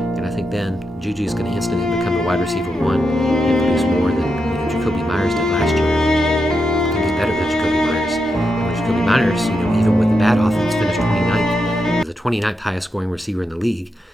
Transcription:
0.00 1.22 A#1 soft
0.00 1.22 F3 soft
0.00 1.23 A#3 soft
0.00 1.23 D#4 soft
0.00 1.22 F4 medium
0.00 1.22 A#4 soft
0.00 1.25 F5 medium
1.26 2.77 A#1 soft
1.26 2.77 F3 soft
1.26 2.78 A#3 soft
1.26 2.78 D4 soft
1.26 2.83 F4 medium
2.79 4.17 D#1 medium
2.79 4.17 D#2 medium
2.79 4.23 C4 loud
3.03 3.42 A#3 medium
3.29 3.66 D#4 medium
3.52 3.89 A#3 medium
3.74 4.12 G3 medium
3.96 4.21 D#4 medium
4.21 5.57 D2 medium
4.21 5.14 A#3 medium
4.44 4.82 A#3 medium
4.66 5.05 F4 medium
4.89 5.27 A#3 medium
5.13 5.51 G#3 medium
5.13 5.63 F4 medium
5.36 5.61 F4 medium
5.59 8.31 D#1 medium
5.59 8.31 D#2 medium
5.59 6.52 D#4 loud
5.82 6.19 A#3 medium
6.05 6.42 D#4 medium
6.28 6.64 A#3 medium
6.50 6.88 G3 medium
6.50 6.97 F4 medium
6.73 7.11 D#4 medium
6.96 7.34 G3 medium
6.96 8.35 D#4 medium
7.18 7.57 D#4 medium
7.44 7.82 A#3 medium
7.66 8.04 D#4 medium
7.89 8.26 A#3 medium
8.10 8.34 D#4 medium
8.34 9.61 A#1 medium
8.34 9.67 A#3 loud
8.57 8.92 A#3 medium
8.78 9.13 D4 medium
8.99 9.35 A#3 medium
9.21 9.56 F3 medium
9.43 9.65 D4 medium
9.65 10.94 A1 medium
9.65 10.52 A3 medium
9.87 10.23 C4 medium
10.11 10.46 D#4 medium
10.32 10.68 C4 medium
10.53 10.90 F3 medium
10.53 10.99 D#4 medium
10.77 10.99 D#4 medium
10.98 12.03 A#1 medium
10.98 11.86 D4 loud
11.21 11.55 A#3 medium
11.42 11.77 D4 medium
11.66 11.99 A#3 medium
11.85 12.03 F3 medium
11.85 12.03 D#4 loud

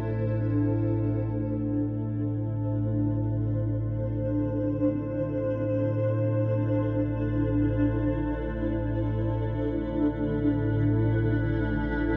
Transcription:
0.00 0.40 A1 medium
0.00 0.41 A2 medium
0.00 0.42 D4 medium
0.00 0.43 E4 medium
0.00 0.42 A4 medium
0.00 0.43 C5 medium
0.41 12.17 A1 medium
0.41 12.17 A2 medium
0.41 12.17 D4 medium
0.41 12.17 D4 loud
1.05 12.17 E4 medium
1.41 12.14 C5 medium
2.51 12.17 A4 medium
11.75 12.17 D5 medium

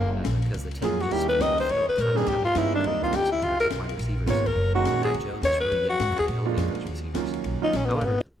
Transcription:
0.00 0.23 F#1 medium
0.00 0.15 A#3 medium
0.24 0.52 A#1 medium
0.24 snare medium
0.24 hi-hat pedal medium
0.24 ride medium
0.42 ride soft
0.53 0.82 C#2 medium
0.53 ride medium
0.71 ride soft
0.82 1.10 F2 medium
0.82 0.98 F#3 medium
0.82 0.99 G#3 medium
0.82 0.99 A#3 medium
0.82 0.99 C#4 medium
0.82 0.99 F4 medium
0.82 1.03 G#4 medium
0.82 snare medium
0.82 hi-hat pedal medium
0.82 ride medium
1.00 1.14 F#4 medium
1.00 ride soft
1.10 1.38 D#2 medium
1.10 1.39 D#3 medium
1.10 1.39 G3 medium
1.10 1.39 A#3 medium
1.10 1.40 C#4 medium
1.10 1.40 E4 medium
1.10 1.28 G4 medium
1.10 ride medium
1.29 1.43 B4 medium
1.39 1.68 C#2 medium
1.39 1.57 D#3 medium
1.39 1.57 G3 medium
1.39 1.57 A#3 medium
1.39 1.57 C#4 medium
1.39 1.57 D#4 medium
1.39 1.59 D#5 medium
1.39 snare medium
1.39 hi-hat pedal medium
1.39 ride medium
1.58 1.73 C5 medium
1.58 ride medium
1.69 1.86 D#2 medium
1.69 1.88 C#5 loud
1.69 ride medium
1.87 2.02 B4 medium
1.87 muted upright bass stroke soft
1.97 2.26 A#2 medium
1.97 2.19 A#4 medium
1.97 hi-hat pedal medium
2.15 2.25 D#3 medium
2.15 2.26 G3 medium
2.15 2.26 A#3 medium
2.15 2.26 C4 medium
2.15 2.26 D4 medium
2.15 2.30 G#4 medium
2.15 snare medium
2.26 2.55 G#2 medium
2.26 2.44 G4 medium
2.26 kick medium
2.26 crash medium
2.45 2.59 F4 medium
2.55 2.83 G2 medium
2.55 2.72 E3 medium
2.55 2.72 G#3 medium
2.55 2.72 B3 medium
2.55 2.72 C#4 medium
2.55 2.72 D#4 medium
2.55 2.74 E4 medium
2.55 snare medium
2.55 hi-hat pedal soft
2.55 ride medium
2.74 2.99 D#3 medium
2.74 2.99 G3 medium
2.74 2.99 A#3 medium
2.74 2.99 C4 medium
2.74 2.88 D4 medium
2.74 2.99 D4 medium
2.84 3.12 D#2 medium
2.84 3.03 D#4 medium
2.84 ride medium
3.02 3.12 D#3 medium
3.02 3.12 G3 medium
3.02 3.12 A#3 medium
3.02 3.12 C4 medium
3.02 3.12 D4 medium
3.02 3.17 F4 medium
3.02 kick medium
3.12 3.40 D2 loud
3.12 3.31 G4 medium
3.12 snare medium
3.12 hi-hat pedal medium
3.12 ride medium
3.32 3.45 E4 medium
3.42 3.70 C#2 medium
3.42 3.60 F4 medium
3.42 ride medium
3.60 3.67 A#4 medium
3.60 ride soft
3.70 3.97 B1 medium
3.70 snare medium
3.70 hi-hat pedal medium
3.70 ride medium
3.89 ride medium
3.97 4.26 A#1 medium
3.97 ride medium
4.26 4.55 G#1 loud
4.26 4.43 D#3 medium
4.26 4.43 G#3 medium
4.26 4.44 A#3 medium
4.26 4.44 B3 medium
4.26 4.44 F4 medium
4.26 4.48 C#5 medium
4.26 snare medium
4.26 hi-hat pedal medium
4.26 ride medium
4.46 4.74 A#4 medium
4.46 kick medium
4.46 crash medium
4.55 4.84 F#1 medium
4.75 5.12 D#3 medium
4.75 5.12 G#3 medium
4.75 5.12 A#3 medium
4.75 5.12 C#4 medium
4.75 5.01 F#4 medium
4.75 5.12 F#4 loud
4.85 5.13 A#1 medium
4.85 snare medium
4.85 hi-hat pedal medium
4.85 ride medium
5.03 5.14 G#4 medium
5.03 ride medium
5.14 5.31 C#2 medium
5.14 ride medium
5.31 muted upright bass stroke soft
5.42 5.70 D#2 loud
5.42 5.60 C#5 loud
5.42 snare medium
5.42 hi-hat pedal medium
5.42 ride medium
5.61 5.87 B4 medium
5.71 5.99 F2 medium
5.71 ride medium
5.90 6.16 F#4 medium
6.00 6.09 G#2 medium
6.00 snare medium
6.00 hi-hat pedal medium
6.00 ride medium
6.09 6.18 F2 medium
6.18 6.27 D#2 medium
6.18 6.25 G#4 medium
6.18 ride medium
6.28 6.56 A#2 medium
6.28 ride medium
6.45 6.84 F3 medium
6.45 6.84 G#3 medium
6.45 6.84 A#3 medium
6.45 6.84 D4 medium
6.45 6.84 F4 medium
6.56 6.74 F2 medium
6.56 snare medium
6.56 hi-hat pedal medium
6.56 ride medium
6.74 muted upright bass stroke soft
6.74 ride soft
6.85 7.13 D#2 medium
6.85 ride medium
7.14 7.42 C#2 medium
7.14 7.58 D#3 medium
7.14 7.58 F#3 medium
7.14 7.58 A#3 medium
7.14 7.58 C#4 medium
7.14 7.58 F4 medium
7.14 snare medium
7.14 hi-hat pedal medium
7.14 ride medium
7.33 ride medium
7.44 7.61 B1 medium
7.44 ride medium
7.62 7.72 D#3 medium
7.62 7.72 F#3 medium
7.62 7.72 A#3 medium
7.62 7.72 C#4 medium
7.62 7.77 D#4 medium
7.62 7.72 F4 medium
7.72 8.00 A#1 medium
7.72 7.87 C#4 medium
7.72 snare medium
7.72 hi-hat pedal medium
7.72 ride medium
7.85 7.96 B3 medium
7.91 8.06 A#3 medium
7.91 ride soft
8.01 8.21 G#1 medium
8.01 8.20 B3 medium
8.01 ride medium

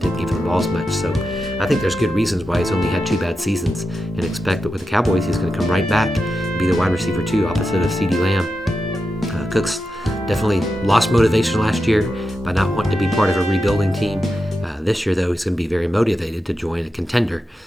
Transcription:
0.01 0.28 A1 medium
0.01 2.49 A3 medium
0.01 0.47 E4 medium
0.01 2.50 G4 medium
0.01 1.15 A4 medium
0.01 2.51 C5 medium
0.01 kick loud
0.01 closed hi-hat medium
0.31 0.81 A1 medium
0.31 kick medium
0.31 snare soft
0.31 closed hi-hat medium
0.59 0.81 G4 medium
0.59 snare loud
0.59 closed hi-hat medium
0.87 1.12 G1 medium
0.87 1.09 F4 medium
0.87 closed hi-hat medium
1.14 1.99 C2 loud
1.14 1.59 G4 medium
1.14 1.71 D5 loud
1.14 kick loud
1.14 closed hi-hat medium
1.43 snare soft
1.43 closed hi-hat medium
1.70 2.26 C5 medium
1.70 snare loud
1.70 closed hi-hat medium
1.99 2.48 A1 medium
1.99 2.43 G4 medium
1.99 closed hi-hat medium
2.27 closed hi-hat medium
2.52 2.84 A2 medium
2.52 5.00 A3 medium
2.52 2.98 E4 medium
2.52 5.01 G4 medium
2.52 3.34 A4 loud
2.52 5.02 C5 medium
2.52 kick loud
2.52 closed hi-hat medium
2.83 3.07 A1 medium
2.83 kick medium
2.83 closed hi-hat soft
3.10 3.32 G4 medium
3.10 snare loud
3.10 closed hi-hat medium
3.39 3.60 F4 medium
3.39 closed hi-hat medium
3.66 4.65 A1 loud
3.66 4.10 G4 medium
3.66 kick loud
3.66 closed hi-hat medium
3.94 closed hi-hat medium
4.22 snare loud
4.22 closed hi-hat medium
4.50 4.93 G4 medium
4.50 closed hi-hat medium
4.78 snare soft
4.78 closed hi-hat medium
5.04 5.30 A1 medium
5.04 7.51 A3 medium
5.04 5.48 D4 medium
5.04 7.52 D4 medium
5.04 7.53 F4 medium
5.04 kick loud
5.04 closed hi-hat medium
5.33 5.83 A1 medium
5.33 kick medium
5.33 closed hi-hat medium
5.60 5.82 F4 medium
5.60 6.19 D5 loud
5.60 snare medium
5.60 closed hi-hat medium
5.88 6.14 D2 medium
5.88 6.10 E4 medium
5.88 closed hi-hat medium
6.16 6.91 A1 medium
6.16 6.60 F4 medium
6.16 6.75 C5 loud
6.16 kick loud
6.16 snare soft
6.16 closed hi-hat medium
6.44 closed hi-hat medium
6.72 7.30 B4 loud
6.72 snare loud
6.72 closed hi-hat medium
7.00 7.50 A1 medium
7.00 7.44 F4 medium
7.00 snare soft
7.00 closed hi-hat medium
7.28 7.56 A4 medium
7.28 closed hi-hat medium
7.54 7.85 A2 medium
7.54 10.03 F3 medium
7.54 10.01 A3 medium
7.54 10.02 D4 medium
7.54 7.99 D4 medium
7.54 8.08 A4 loud
7.54 kick loud
7.54 closed hi-hat medium
7.83 8.09 A1 medium
7.83 kick medium
7.83 snare soft
7.83 closed hi-hat medium
8.10 8.33 F4 medium
8.10 8.68 C5 loud
8.10 snare loud
8.10 closed hi-hat medium
8.39 8.61 E4 medium
8.39 snare soft
8.39 closed hi-hat medium
8.66 9.66 A1 loud
8.66 9.11 F4 medium
8.66 8.96 D5 loud
8.66 kick loud
8.66 closed hi-hat medium
8.95 9.23 F4 medium
8.95 closed hi-hat medium
9.22 9.79 E4 medium
9.22 snare loud
9.22 closed hi-hat medium
9.50 9.94 F4 medium
9.50 closed hi-hat medium
9.77 10.06 F4 medium
9.77 closed hi-hat medium
10.04 10.31 C2 medium
10.04 12.52 C3 medium
10.04 12.52 A3 medium
10.04 10.50 E4 medium
10.04 12.53 E4 medium
10.04 10.49 G4 medium
10.04 kick loud
10.04 closed hi-hat medium
10.34 10.84 C2 medium
10.34 kick medium
10.34 snare soft
10.34 closed hi-hat medium
10.47 10.61 A4 medium
10.59 10.84 G4 medium
10.59 10.90 B4 medium
10.59 snare loud
10.59 closed hi-hat medium
10.88 11.15 A1 medium
10.88 11.11 F4 medium
10.88 11.18 C5 medium
10.88 snare soft
10.88 closed hi-hat medium
11.17 12.02 E2 medium
11.17 11.61 G4 medium
11.17 11.45 A4 medium
11.17 kick loud
11.17 closed hi-hat medium
11.44 11.72 C5 medium
11.44 snare soft
11.44 closed hi-hat medium
11.72 12.25 B4 medium
11.72 snare loud
11.72 closed hi-hat medium
12.01 12.51 C2 medium
12.01 12.44 G4 medium
12.01 closed hi-hat medium
12.29 closed hi-hat medium
12.56 12.82 G1 medium
12.56 14.65 G3 medium
12.56 13.00 F4 medium
12.56 14.65 F4 medium
12.56 14.48 G4 loud
12.56 14.65 C5 medium
12.56 kick loud
12.56 closed hi-hat medium
12.85 13.10 G1 medium
12.85 kick medium
12.85 closed hi-hat medium
13.12 13.43 D4 loud
13.12 13.35 G4 medium
13.12 snare loud
13.12 closed hi-hat medium
13.40 13.71 C4 medium
13.40 13.62 F4 medium
13.40 closed hi-hat medium
13.68 14.65 G1 loud
13.68 13.96 E4 loud
13.68 14.11 G4 medium
13.68 kick loud
13.68 closed hi-hat medium
13.96 14.65 D4 loud
13.96 snare soft
13.96 closed hi-hat medium
14.23 snare loud
14.23 closed hi-hat medium
14.51 14.65 G4 medium
14.51 closed hi-hat medium

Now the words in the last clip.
didn't give him the ball as much. So I think there's good reasons why he's only had two bad seasons, and expect that with the Cowboys he's going to come right back and be the wide receiver too, opposite of CeeDee Lamb. Uh, Cooks definitely lost motivation last year by not wanting to be part of a rebuilding team. Uh, this year, though, he's going to be very motivated to join a contender,